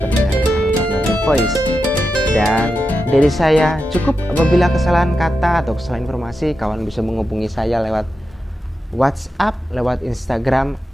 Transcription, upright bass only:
0.10 0.36 C2 medium
0.41 0.90 D2 medium
1.02 1.27 A1 medium
1.32 1.82 D2 medium
1.94 2.19 G1 medium
2.26 2.76 D2 medium
2.89 3.15 A1 medium
3.22 3.81 D2 medium
3.95 4.28 G1 medium
4.37 8.43 C2 medium

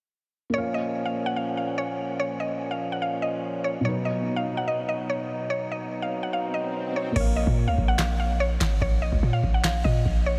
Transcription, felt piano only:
0.50 3.79 A#3 medium
0.50 3.80 A#4 medium
0.55 3.81 C#5 medium
0.55 3.83 F5 medium
3.81 7.10 B2 medium
3.81 7.11 F#3 medium
3.86 7.12 D#4 medium
3.86 7.14 B4 medium
7.12 10.38 A#3 medium
7.12 10.38 A#4 medium
7.17 10.38 C#5 medium
7.17 10.38 F5 medium

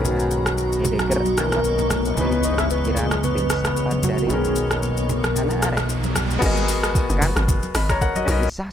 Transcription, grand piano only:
0.00 1.33 D#3 medium
0.00 1.34 B3 medium
0.00 1.35 C#4 medium
0.00 1.36 A#4 medium
1.36 2.16 D#3 soft
1.36 2.17 B3 soft
1.36 2.15 C#4 soft
1.36 2.18 A#4 medium
2.14 4.24 E3 medium
2.14 4.25 C#4 medium
2.19 4.26 D#4 medium
2.19 4.27 B4 medium
4.27 6.37 D#3 medium
4.27 6.37 B3 medium
4.31 6.39 C#4 medium
4.31 6.40 A#4 medium
6.39 8.23 B3 medium
6.39 7.71 F#4 medium
6.39 7.72 G#4 medium
6.44 7.73 A#4 medium
6.44 7.74 D#5 medium
7.75 7.89 D#5 medium
7.75 7.89 B5 medium
7.90 8.01 C#5 medium
7.90 8.01 A#5 medium
8.02 8.16 A#4 medium
8.02 8.15 F#5 medium
8.16 8.25 F#4 medium
8.16 8.30 D#5 medium
8.25 8.50 C#4 medium
8.25 8.50 F#4 medium
8.25 8.50 A#4 medium
8.30 8.50 B4 medium
8.30 8.50 D#5 loud

